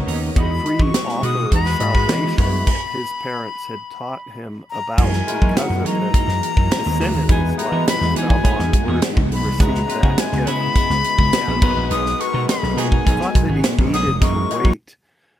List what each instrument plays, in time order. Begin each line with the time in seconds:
Already playing: string machine C#3 B3 A#4 D#5, tine electric piano B3 D#4 A#4 C#5
0.06 slap bass D#2, clean electric guitar C#4 D#4 A#4, open hi-hat
0.21 muted clean electric guitar stroke
0.35 slap bass E2, string machine E3 G#3 F#4, tine electric piano G3 E4 F#4 D#5, clean electric guitar G#3 D#4 F#4, flute B5, kick, closed hi-hat
0.41 tine electric piano G#3
0.51 muted clean electric guitar stroke
0.65 muted clean electric guitar stroke, closed hi-hat
0.79 slap bass E3, clean electric guitar G#3 D#4 F#4, flute C#6, kick
0.93 muted clean electric guitar stroke, snare, closed hi-hat
1.07 muted clean electric guitar stroke, snare
1.21 slap bass B2, clean electric guitar G#3 D#4 F#4, horn section G#3 F#4 B4, flute D#6, closed hi-hat
1.36 clean electric guitar G#3 D#4 F#4
1.50 slap bass E2, clean electric guitar G#3 D#4 F#4, kick, closed hi-hat
1.54 flute B5
1.65 horn section G#3 F#4 B4, muted clean electric guitar stroke, snare
1.79 slap bass G#2, tine electric piano G#3 E4 F#4 D#5, muted clean electric guitar stroke, closed hi-hat
1.93 horn section G#3 F#4 B4, clean electric guitar G#3 D#4 F#4, kick
2.09 slap bass E3, snare, closed hi-hat
2.23 clean electric guitar G#3 D#4 F#4
2.37 slap bass F#2, tine electric piano G#3 E4 F#4 B4, clean electric guitar B3 E4 A#4, string machine B3, flute B5, kick, open hi-hat
2.52 muted clean electric guitar stroke
2.67 kick, crash
4.70 flute A#5
4.92 flute A#5
4.97 slap bass F#2, clean electric guitar E3 A#3 D#4, string machine E3 G#3 A#3 F#4, tine electric piano G#3 D#4 E4 F#4 A#4, flute G#5, kick, crash
5.12 muted clean electric guitar stroke, snare
5.27 tine electric piano G#3 D#4 E4 F#4 A#4, muted clean electric guitar stroke, closed hi-hat
5.41 clean electric guitar E3 A#3 D#4, slap bass F#3, kick
5.56 flute F#5, muted clean electric guitar stroke, snare, closed hi-hat
5.70 slap bass F#2, muted clean electric guitar stroke
5.85 clean electric guitar E3 A#3 D#4, slap bass F#3, flute A#5, closed hi-hat
6.00 clean electric guitar E3 A#3 D#4
6.14 clean electric guitar E3 A#3 D#4, kick, closed hi-hat
6.28 slap bass F#2, muted clean electric guitar stroke, snare
6.43 muted clean electric guitar stroke, closed hi-hat
6.57 slap bass F#2, clean electric guitar E3 A#3 D#4, kick
6.71 snare, closed hi-hat
6.85 slap bass D#2, clean electric guitar E3 A#3 D#4
7.00 slap bass D2, clean electric guitar E3 A#3 E4, open hi-hat
7.15 slap bass D#2, muted clean electric guitar stroke
7.28 slap bass E2, string machine E3 B3, tine electric piano G#3 B3 D#4 E4 B4, clean electric guitar B3 D#4 G#4, flute G#5, kick, closed hi-hat
7.43 muted clean electric guitar stroke
7.57 tine electric piano G3 B3 D#4 E4 B4, flute A#5, muted clean electric guitar stroke, closed hi-hat
7.64 tine electric piano G#3
7.72 slap bass E3, clean electric guitar B3 D#4 A#4
7.86 flute B5, muted clean electric guitar stroke, snare, closed hi-hat
8.01 slap bass E2, muted clean electric guitar stroke, snare
8.15 slap bass E3, clean electric guitar B3 D#4 G#4, flute G#5, closed hi-hat
8.29 clean electric guitar B3 D#4 G#4, kick
8.44 clean electric guitar B3 D#4 G#4, kick, closed hi-hat
8.59 slap bass E2, muted clean electric guitar stroke, snare
8.73 muted clean electric guitar stroke, kick, closed hi-hat
8.88 slap bass E2, clean electric guitar B3 D#4 G#4
9.02 muted clean electric guitar stroke, snare, closed hi-hat
9.17 slap bass C#2, muted clean electric guitar stroke, kick
9.31 slap bass B1, flute B5, open hi-hat
9.45 slap bass C2, muted clean electric guitar stroke
9.59 slap bass C#2, string machine C#3 B3, tine electric piano G#3 B3 C#4 E4 B4, clean electric guitar B3 E4 G#4, flute A#5, kick, closed hi-hat
9.74 muted clean electric guitar stroke, snare
9.88 tine electric piano G#3 B3 C#4 E4 B4, muted clean electric guitar stroke, closed hi-hat
10.03 slap bass C#3, clean electric guitar B3 E4 G#4, kick
10.17 flute G#5, muted clean electric guitar stroke, snare, closed hi-hat
10.32 slap bass C#2, muted clean electric guitar stroke, snare
10.46 slap bass C#3, clean electric guitar B3 E4 G#4, flute B5, closed hi-hat
10.60 clean electric guitar B3 E4 G#4
10.74 clean electric guitar B3 E4 G#4, kick, closed hi-hat
10.89 slap bass C#2, muted clean electric guitar stroke, snare
11.03 muted clean electric guitar stroke, closed hi-hat
11.18 slap bass C#2, clean electric guitar B3 E4 G#4, kick
11.32 muted clean electric guitar stroke, snare, closed hi-hat
11.47 slap bass A#1, clean electric guitar B3 E4 G#4
11.61 slap bass B1, string machine F#3 G#3 F#4, tine electric piano G#3 B3 D#4 F#4 B4, clean electric guitar B3 D#4 A#4, kick, crash
11.75 slap bass A#1, muted clean electric guitar stroke
11.89 slap bass B1, horn section D#3 B3 G#4, clean electric guitar B3 D#4 G#4, flute D#6, closed hi-hat
12.04 muted clean electric guitar stroke, snare
12.18 tine electric piano G#3 B3 D#4 F#4 A4, flute C#6, muted clean electric guitar stroke, closed hi-hat
12.27 tine electric piano A#4
12.33 slap bass B2, clean electric guitar B3 D#4 A#4
12.47 flute B5, muted clean electric guitar stroke, snare, closed hi-hat
12.62 slap bass B1, muted clean electric guitar stroke, snare
12.76 slap bass B2, horn section D#3 B3 G#4, clean electric guitar B3 D#4 G#4, flute G#5, closed hi-hat
12.91 clean electric guitar B3 D#4 G#4, kick
13.05 slap bass B1, clean electric guitar B3 D#4 G#4, kick, closed hi-hat
13.21 muted clean electric guitar stroke, snare
13.34 slap bass B1, muted clean electric guitar stroke, kick, closed hi-hat
13.49 slap bass G#1, clean electric guitar B3 D#4 G#4
13.63 muted clean electric guitar stroke, snare, closed hi-hat
13.78 slap bass A#1, muted clean electric guitar stroke, kick
13.93 slap bass B1, horn section D#3 B3 G#4, flute D#6, closed hi-hat
14.07 slap bass F1, muted clean electric guitar stroke
14.21 slap bass F#2, string machine E3 A#3, clean electric guitar E3 A#3 D#4, tine electric piano G#3 D#4 E4 F#4 A#4, flute C#6, kick, closed hi-hat
14.36 muted clean electric guitar stroke
14.50 tine electric piano G#3 D#4 E4 F#4 C#5, muted clean electric guitar stroke, closed hi-hat
14.64 clean electric guitar E3 A#3 D#4, slap bass F#3, kick